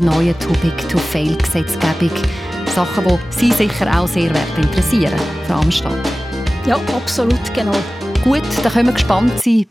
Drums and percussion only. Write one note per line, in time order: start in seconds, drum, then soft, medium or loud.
0.12 snare medium
0.12 clap medium
0.12 closed hi-hat medium
0.12 tambourine medium
0.40 closed hi-hat medium
0.40 tambourine soft
0.47 snare soft
0.54 kick loud
0.54 closed hi-hat medium
0.54 tambourine medium
0.82 closed hi-hat medium
0.82 tambourine soft
0.96 snare medium
0.96 clap medium
0.96 closed hi-hat medium
0.96 tambourine medium
1.25 closed hi-hat medium
1.25 tambourine medium
1.39 kick loud
1.39 closed hi-hat medium
1.39 tambourine medium
1.67 closed hi-hat medium
1.67 tambourine medium
1.81 snare loud
1.81 clap medium
1.81 closed hi-hat medium
1.81 tambourine medium
2.09 closed hi-hat medium
2.09 tambourine soft
2.23 kick loud
2.23 closed hi-hat medium
2.23 tambourine medium
2.52 closed hi-hat medium
2.52 tambourine soft
2.66 snare medium
2.66 clap medium
2.66 closed hi-hat medium
2.66 tambourine medium
2.94 closed hi-hat medium
2.94 tambourine soft
3.09 kick medium
3.09 closed hi-hat medium
3.09 tambourine medium
3.37 snare soft
3.37 closed hi-hat medium
3.37 tambourine medium
3.51 snare loud
3.51 clap medium
3.51 closed hi-hat medium
3.51 tambourine medium
3.79 closed hi-hat medium
3.79 tambourine soft
3.93 kick loud
3.93 closed hi-hat medium
3.93 tambourine medium
4.21 closed hi-hat medium
4.21 tambourine soft
4.34 snare medium
4.34 clap medium
4.34 closed hi-hat medium
4.34 tambourine medium
4.63 kick medium
4.63 closed hi-hat medium
4.63 tambourine soft
4.77 kick medium
4.77 closed hi-hat medium
4.77 tambourine medium
5.05 snare soft
5.05 closed hi-hat medium
5.05 tambourine medium
5.18 snare loud
5.18 clap loud
5.18 closed hi-hat medium
5.18 tambourine medium
5.47 closed hi-hat medium
5.47 tambourine medium
5.56 snare soft
5.61 kick loud
5.61 closed hi-hat medium
5.61 tambourine medium
5.89 closed hi-hat medium
5.89 tambourine soft
6.04 snare loud
6.04 clap medium
6.04 closed hi-hat medium
6.04 tambourine medium
6.32 closed hi-hat medium
6.32 tambourine medium
6.46 kick medium
6.46 closed hi-hat medium
6.46 tambourine medium
6.74 snare soft
6.74 closed hi-hat medium
6.74 tambourine medium
6.88 snare loud
6.88 clap medium
6.88 closed hi-hat medium
6.88 tambourine medium
7.15 closed hi-hat medium
7.15 tambourine soft
7.30 kick loud
7.30 closed hi-hat medium
7.30 tambourine medium
7.58 closed hi-hat medium
7.58 tambourine medium
7.72 snare loud
7.72 clap medium
7.72 closed hi-hat medium
7.72 tambourine medium
8.01 closed hi-hat medium
8.01 tambourine medium
8.15 kick loud
8.15 closed hi-hat medium
8.15 tambourine medium
8.43 snare soft
8.43 closed hi-hat medium
8.43 tambourine medium
8.57 snare loud
8.57 clap medium
8.57 closed hi-hat medium
8.57 tambourine loud
8.85 closed hi-hat medium
8.85 tambourine soft
8.99 kick loud
8.99 closed hi-hat medium
8.99 tambourine medium
9.27 closed hi-hat medium
9.27 tambourine medium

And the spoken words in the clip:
neuen Too-Big-to-Fail-Gesetzgebung. Sachen, die Sie sicher auch sehr werden interessieren, Frau Amstadt. Ja, absolut, genau. Gut, dann können wir gespannt sein.